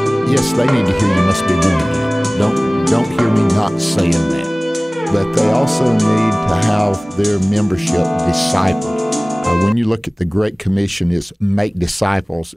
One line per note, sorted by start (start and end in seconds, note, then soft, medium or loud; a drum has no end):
0.00 0.18 A1 medium
0.00 1.93 A3 medium
0.00 4.44 C4 medium
0.00 0.44 D4 medium
0.00 0.39 G4 medium
0.00 2.94 G4 medium
0.00 0.26 D5 medium
0.06 0.21 E4 medium
0.06 low conga medium
0.06 cabasa soft
0.23 0.34 A1 medium
0.23 0.36 E3 medium
0.37 0.53 C4 medium
0.37 0.70 A4 medium
0.37 closed hi-hat medium
0.37 cabasa medium
0.54 0.68 A4 medium
0.54 2.94 E5 medium
0.54 kick medium
0.54 muted conga medium
0.54 cabasa soft
0.68 1.01 B4 loud
0.68 snare medium
0.68 cabasa soft
0.86 cabasa soft
1.00 1.63 D5 loud
1.00 kick loud
1.00 closed hi-hat medium
1.00 cabasa medium
1.17 1.28 G1 medium
1.17 high conga medium
1.17 cabasa soft
1.31 1.61 A3 medium
1.31 cabasa soft
1.48 muted conga medium
1.48 cabasa soft
1.62 1.92 D4 loud
1.62 2.44 B4 medium
1.62 closed hi-hat medium
1.62 muted conga medium
1.62 cabasa medium
1.79 2.26 A2 loud
1.79 muted conga medium
1.79 cabasa soft
1.94 4.44 G3 medium
1.94 2.03 A3 medium
1.94 cabasa soft
2.11 cabasa soft
2.24 2.68 C2 medium
2.24 kick medium
2.24 closed hi-hat medium
2.24 muted conga medium
2.24 high conga soft
2.24 cabasa medium
2.42 2.88 G4 medium
2.42 cabasa soft
2.56 2.71 E4 medium
2.56 5.44 E4 medium
2.56 low conga medium
2.56 cabasa soft
2.73 2.85 C2 medium
2.73 2.86 E3 medium
2.87 3.03 C4 medium
2.87 3.11 A4 medium
2.87 closed hi-hat medium
2.87 cabasa medium
3.04 3.18 A4 medium
3.04 5.44 D5 medium
3.04 kick loud
3.04 muted conga medium
3.04 cabasa soft
3.12 3.20 A4 medium
3.18 3.81 G4 medium
3.18 snare medium
3.18 cabasa soft
3.36 3.47 E2 medium
3.36 high conga medium
3.36 cabasa soft
3.50 3.64 G1 loud
3.50 kick loud
3.50 closed hi-hat medium
3.50 high conga medium
3.50 low conga medium
3.50 cabasa medium
3.67 3.80 E3 medium
3.67 cabasa soft
3.81 3.97 E4 medium
3.81 cabasa soft
3.98 high conga soft
3.98 cabasa soft
4.12 4.28 A3 medium
4.12 4.93 B4 medium
4.12 closed hi-hat loud
4.12 high conga medium
4.12 cabasa medium
4.29 4.43 E4 loud
4.29 cabasa soft
4.43 6.94 E3 medium
4.43 4.53 A3 medium
4.43 cabasa soft
4.61 cabasa soft
4.75 7.94 D4 medium
4.75 closed hi-hat medium
4.75 cabasa medium
4.81 7.94 G4 medium
4.92 5.39 G4 medium
4.92 cabasa soft
5.06 5.21 E4 medium
5.06 cabasa soft
5.23 5.36 E3 medium
5.36 5.96 G3 medium
5.36 5.96 B3 medium
5.36 5.53 B3 medium
5.36 5.96 D4 medium
5.36 5.97 E4 medium
5.36 5.70 A4 medium
5.36 closed hi-hat medium
5.36 cabasa medium
5.54 5.68 A4 medium
5.54 cabasa soft
5.69 6.02 B4 medium
5.69 cabasa soft
5.86 cabasa soft
5.97 6.91 G3 medium
5.97 6.91 B3 medium
5.97 6.92 D4 medium
5.97 6.63 D5 medium
5.97 closed hi-hat medium
5.97 cabasa medium
6.01 6.93 E4 medium
6.17 cabasa soft
6.31 6.61 A3 medium
6.31 cabasa soft
6.49 cabasa soft
6.62 6.92 D4 medium
6.62 closed hi-hat medium
6.62 cabasa medium
6.79 cabasa soft
6.93 9.43 D3 medium
6.93 7.03 A3 medium
6.93 cabasa soft
7.03 9.72 A3 medium
7.11 cabasa soft
7.24 closed hi-hat medium
7.24 cabasa medium
7.42 cabasa soft
7.56 7.71 E4 medium
7.56 cabasa soft
7.73 7.86 E3 medium
7.85 8.76 A3 medium
7.85 8.77 B3 medium
7.85 8.03 B3 medium
7.85 8.78 D4 medium
7.85 closed hi-hat medium
7.85 cabasa medium
8.04 8.18 A4 medium
8.04 9.72 A4 medium
8.04 cabasa soft
8.19 cabasa soft
8.36 cabasa soft
8.50 closed hi-hat medium
8.50 cabasa medium
8.67 cabasa soft
8.79 9.41 A3 medium
8.79 9.11 A3 medium
8.79 9.41 B3 medium
8.79 9.42 D4 medium
8.79 9.42 F4 medium
8.79 cabasa soft
8.99 cabasa soft
9.12 9.42 D4 medium
9.12 closed hi-hat medium
9.12 cabasa medium
9.30 cabasa soft
9.43 9.72 C3 medium
9.43 9.53 A3 medium
9.43 9.72 C5 loud
9.43 cabasa soft
9.61 cabasa soft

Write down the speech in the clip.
yes, they need to hear you must be born again. Don't don't hear me not saying that. But they also need to have their membership discipled. Uh, when you look at the Great Commission, is make disciples.